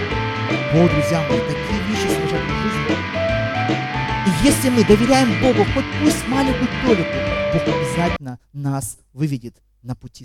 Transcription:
0.09 fingered electric bass A2, overdriven electric guitar D3 C4, clean electric guitar A4, kick, ride
0.34 fingered electric bass A2, overdriven electric guitar D3 C4, snare, ride
0.49 fingered electric bass C3, overdriven electric guitar D3 B3, clean electric guitar D5, snare, ride
0.74 fingered electric bass A1, overdriven electric guitar D3 B3, kick, snare, ride
0.89 fingered electric bass G1, overdriven electric guitar G2 D3, clean electric guitar D5, kick, snare, ride
1.13 fingered electric bass E2, overdriven electric guitar G2 D3, snare, ride
1.28 fingered electric bass D2, overdriven electric guitar G2 E3, clean electric guitar B4, snare, ride
1.53 fingered electric bass D2, overdriven electric guitar G2 E3, snare, ride
1.69 fingered electric bass F2, overdriven electric guitar G2 F3, clean electric guitar A4, kick, ride
1.93 fingered electric bass F2, overdriven electric guitar G2 F3, clean electric guitar G4, snare, ride
2.08 fingered electric bass D2, overdriven electric guitar G2 E3, snare, ride
2.34 fingered electric bass D2, overdriven electric guitar G2 E3, upright piano B4, kick, snare, ride
2.49 fingered electric bass D2, overdriven electric guitar D3 A3, upright piano A4, kick, ride
2.73 fingered electric bass D2, overdriven electric guitar D3 A3, snare, ride
2.85 fingered electric bass F#2, overdriven electric guitar D3, upright piano A#4
2.89 overdriven electric guitar B3, upright piano B4, snare, ride
3.13 fingered electric bass F#2, overdriven electric guitar D3 B3, upright piano E5, snare, ride
3.28 fingered electric bass A2, overdriven electric guitar D3 C4, kick, ride
3.54 fingered electric bass A2, overdriven electric guitar D3 C4, upright piano F#5, snare, ride
3.68 fingered electric bass C3, overdriven electric guitar D3 B3, snare, ride
3.90 fingered electric bass C3, overdriven electric guitar D3 B3, upright piano G#5, kick, ride
3.94 upright piano A5, snare
4.05 fingered electric bass B2, overdriven electric guitar D3 A3, upright piano G#5, kick, ride
4.09 upright piano A5, snare
4.33 fingered electric bass B2, overdriven electric guitar D3 A3, snare, ride
4.48 fingered electric bass A2, overdriven electric guitar D3 B3, snare, ride
4.72 fingered electric bass A2, overdriven electric guitar D3 B3, snare, ride
4.87 fingered electric bass C3, overdriven electric guitar D3 C4, kick, snare
5.02 snare
5.12 fingered electric bass C3, overdriven electric guitar D3 C4
5.27 fingered electric bass A2, overdriven electric guitar D3 B3, snare
5.42 snare
5.52 fingered electric bass A2, overdriven electric guitar D3 B3, snare
5.67 fingered electric bass G1, overdriven electric guitar G2 D3, kick, ride
5.92 fingered electric bass G1, overdriven electric guitar G2 D3, snare, ride
6.06 fingered electric bass B1, overdriven electric guitar G2 E3, snare, ride
6.32 fingered electric bass B1, overdriven electric guitar G2 E3, clean electric guitar A4, snare, ride
6.46 fingered electric bass D2, overdriven electric guitar G2 F3, clean electric guitar B4, kick, snare, ride
6.71 fingered electric bass D2, overdriven electric guitar G2 F3, snare, ride
6.86 fingered electric bass F2, overdriven electric guitar G2 E3, clean electric guitar D5, snare, ride
7.12 fingered electric bass F2, overdriven electric guitar G2 E3, kick, snare, ride
7.26 fingered electric bass E2, overdriven electric guitar G2 D3, kick, ride
7.31 clean electric guitar D5
7.51 fingered electric bass E2, overdriven electric guitar G2 D3, snare, ride
7.66 fingered electric bass D2, overdriven electric guitar G2 E3, snare, ride
7.72 clean electric guitar B4
7.91 fingered electric bass D2, overdriven electric guitar G2 E3, snare, ride
8.07 fingered electric bass F2, overdriven electric guitar G2 F3, clean electric guitar D5, kick, snare, ride

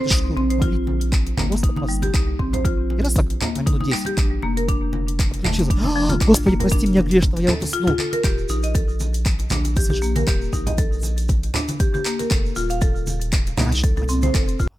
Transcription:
0.11 analog synth bass C2, marimba D#4, kick, clap, closed hi-hat
0.36 analog synth bass A#1, marimba C4, muted conga
0.50 marimba C5, closed hi-hat
0.62 marimba F4, kick, closed hi-hat, muted conga
0.87 muted conga, high conga
1.01 closed hi-hat
1.12 kick, clap, closed hi-hat
1.26 closed hi-hat, muted conga
1.37 analog synth bass G1, marimba A#3, clap, high conga, low conga
1.52 closed hi-hat, muted conga
1.63 marimba D#4, kick, closed hi-hat
1.76 marimba D#4, muted conga, high conga
1.89 marimba G3
2.02 marimba G4, closed hi-hat, muted conga, high conga
2.14 analog synth bass C2, marimba D#4, kick, clap, closed hi-hat
2.39 analog synth bass A#1, marimba C4, kick, muted conga
2.53 marimba C5, closed hi-hat, low conga
2.65 marimba F4, kick, closed hi-hat, muted conga
2.90 muted conga
3.05 closed hi-hat
3.16 kick, closed hi-hat, high conga
3.30 closed hi-hat, muted conga
3.41 marimba A#3, clap, low conga
3.55 closed hi-hat, muted conga, high conga
3.66 marimba D#4, kick, closed hi-hat
3.80 marimba D#4, muted conga, high conga
3.92 marimba G3, clap
4.05 marimba G4, closed hi-hat, muted conga
4.17 analog synth bass A#1, marimba D4, kick, clap, closed hi-hat
4.42 analog synth bass F1, marimba A#3, muted conga
4.57 marimba A#4, closed hi-hat
4.68 marimba D4, kick, closed hi-hat, muted conga
4.93 muted conga, high conga
5.08 closed hi-hat
5.19 kick, clap, closed hi-hat
5.34 closed hi-hat, muted conga
5.44 analog synth bass F1, marimba A3, clap, high conga, low conga
5.59 closed hi-hat, muted conga
5.70 marimba D4, kick, closed hi-hat
5.84 marimba D4, muted conga, high conga
5.96 marimba F3
6.09 marimba F4, closed hi-hat, muted conga, high conga
6.21 analog synth bass A#1, marimba D4, kick, clap, closed hi-hat
6.35 closed hi-hat
6.46 analog synth bass F1, marimba A#3, kick, muted conga, high conga
6.60 marimba A#4, closed hi-hat, low conga
6.71 marimba D4, kick, closed hi-hat, muted conga
6.86 closed hi-hat
6.97 muted conga, high conga
7.11 closed hi-hat
7.23 kick, closed hi-hat, high conga
7.36 closed hi-hat, muted conga
7.48 marimba A4, clap, low conga
7.61 closed hi-hat, muted conga, high conga
7.73 marimba F4, closed hi-hat
7.87 marimba F4, closed hi-hat, muted conga, high conga, low conga
7.98 marimba A4, clap, high conga
8.13 marimba A#4, closed hi-hat, muted conga
8.24 analog synth bass D#1, marimba G4, kick, clap, closed hi-hat, shaker
8.38 shaker
8.49 analog synth bass A#1, marimba D#4, muted conga, shaker
8.63 marimba D#5, closed hi-hat, shaker
8.74 marimba A4, kick, closed hi-hat, muted conga, shaker
8.88 shaker
9.00 muted conga, high conga, shaker
9.14 closed hi-hat, shaker
9.26 kick, clap, closed hi-hat, shaker
9.39 closed hi-hat, muted conga, shaker
9.50 analog synth bass A#1, marimba D4, clap, high conga, low conga, shaker
9.65 closed hi-hat, muted conga, shaker
9.76 marimba G4, kick, closed hi-hat, shaker
9.90 marimba G4, muted conga, high conga, shaker
10.02 marimba A#3, shaker
10.16 marimba A#4, closed hi-hat, muted conga, high conga, shaker
10.27 analog synth bass D#1, marimba G4, kick, clap, closed hi-hat, shaker
10.42 shaker
10.53 analog synth bass A#1, marimba D#4, kick, muted conga, shaker
10.67 marimba D#5, closed hi-hat, low conga, shaker
10.78 marimba A4, kick, closed hi-hat, muted conga, shaker
10.93 shaker
11.03 muted conga, shaker
11.17 closed hi-hat, shaker
11.29 kick, closed hi-hat, high conga, shaker
11.43 closed hi-hat, muted conga, shaker
11.54 marimba D4, clap, low conga, shaker
11.68 closed hi-hat, muted conga, high conga, shaker
11.80 marimba G4, kick, closed hi-hat, shaker
11.94 marimba G4, muted conga, high conga, shaker
12.05 marimba A#3, clap, shaker
12.19 marimba A#4, closed hi-hat, muted conga, shaker
12.31 analog synth bass F1, marimba A4, kick, clap, closed hi-hat, shaker
12.46 shaker
12.56 analog synth bass D#1, marimba F4, muted conga, shaker
12.70 marimba F5, closed hi-hat, shaker
12.81 marimba A4, kick, closed hi-hat, muted conga, shaker
12.96 shaker
13.07 muted conga, high conga, shaker
13.21 closed hi-hat, shaker
13.32 kick, clap, closed hi-hat, shaker
13.46 closed hi-hat, muted conga, shaker
13.57 analog synth bass C2, marimba D#4, clap, high conga, low conga, shaker
13.72 closed hi-hat, muted conga, shaker
13.83 marimba A4, kick, closed hi-hat, shaker
13.97 marimba A4, muted conga, high conga, shaker
14.09 marimba C4, shaker
14.22 marimba C5, closed hi-hat, muted conga, high conga, shaker
14.34 analog synth bass F1, marimba A4, kick, clap, closed hi-hat, shaker
14.48 closed hi-hat, shaker
14.60 analog synth bass D#1, marimba F4, kick, muted conga, shaker

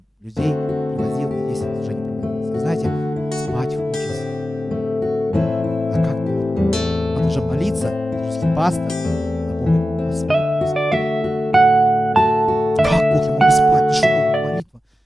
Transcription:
0.36 steel-string acoustic guitar D3 A3 C4 F#4
0.69 steel-string acoustic guitar F#4
0.98 steel-string acoustic guitar A3 F#4
1.31 steel-string acoustic guitar G4
1.61 steel-string acoustic guitar A2 C4
2.23 steel-string acoustic guitar A3
2.54 steel-string acoustic guitar F#4
2.84 steel-string acoustic guitar D3 F#4
3.16 steel-string acoustic guitar E4
3.31 steel-string acoustic guitar F#4
3.47 steel-string acoustic guitar A3 F#4
3.78 steel-string acoustic guitar E4
3.93 steel-string acoustic guitar G4
4.09 steel-string acoustic guitar A2 C4
4.71 steel-string acoustic guitar A3
5.02 steel-string acoustic guitar F#4
5.33 steel-string acoustic guitar A2 E3 A3 C4 E4
5.64 steel-string acoustic guitar E4
5.94 steel-string acoustic guitar E3 C4
6.26 steel-string acoustic guitar G4
6.56 steel-string acoustic guitar E2 G3
6.73 steel-string acoustic guitar A3
7.19 steel-string acoustic guitar E3
7.50 steel-string acoustic guitar C4
7.81 steel-string acoustic guitar A2 C4
8.12 steel-string acoustic guitar E4
8.42 steel-string acoustic guitar E3 C4
8.73 steel-string acoustic guitar E4
8.90 steel-string acoustic guitar G4
9.04 steel-string acoustic guitar E2 A3
9.66 steel-string acoustic guitar E3
9.99 steel-string acoustic guitar C4
10.29 steel-string acoustic guitar D3, clean electric guitar E5
10.61 steel-string acoustic guitar F#4
10.76 clean electric guitar D5
10.92 steel-string acoustic guitar A3 F#4, clean electric guitar E5
11.24 steel-string acoustic guitar F#4
11.53 steel-string acoustic guitar A2 F#4, clean electric guitar F#5
12.16 steel-string acoustic guitar A3 F#4, clean electric guitar A5
12.48 steel-string acoustic guitar F#4
12.78 steel-string acoustic guitar D3, clean electric guitar E5
12.85 clean electric guitar D5
12.92 clean electric guitar E5
13.11 steel-string acoustic guitar F#4
13.41 steel-string acoustic guitar A3 F#4, clean electric guitar F#5
13.72 steel-string acoustic guitar F#4
14.03 steel-string acoustic guitar A2 F#4, clean electric guitar E5
14.34 clean electric guitar D5

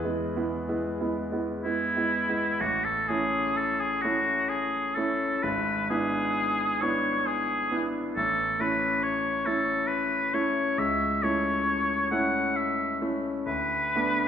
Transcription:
Already playing: grand piano E2 E4 G#4 B4
0.04 grand piano G#3 B3 E4
0.36 grand piano G#3 B3 E4
0.69 grand piano G#3 B3 E4
1.00 grand piano G#3 B3 E4
1.32 grand piano G#3 B3 E4
1.63 grand piano G#3 B3 E4, oboe E4
1.97 grand piano G#3 B3 E4
2.29 grand piano G#3 B3 E4
2.60 grand piano A1, oboe F#4
2.85 oboe A4
3.09 grand piano A3 C#4 E4, oboe G#4
3.57 oboe A4
3.80 oboe G#4
4.02 grand piano A3 C#4 E4, oboe F#4
4.49 oboe G#4
4.95 grand piano A3 C#4 E4, oboe A4
5.42 grand piano G#1, oboe B4
5.90 grand piano B3 D4 E4, oboe G#4
6.82 grand piano B3 D4 E4, oboe C#5
7.27 oboe G#4
7.71 grand piano B3 D4 E4
8.16 grand piano A1, oboe A4
8.60 grand piano A3 C#4 E4, oboe B4
9.03 oboe C#5
9.45 grand piano A3 C#4 E4, oboe A4
9.87 oboe B4
10.34 grand piano A3 C#4 E4, oboe C#5
10.78 grand piano C#2, oboe E5
11.23 grand piano A3 C#4 E4, oboe C#5
12.11 grand piano A3 C#4 E4, oboe F#5
12.56 oboe E5
13.01 grand piano A3 C#4 E4
13.46 grand piano D2, oboe B4
13.95 grand piano A3 B3 D4

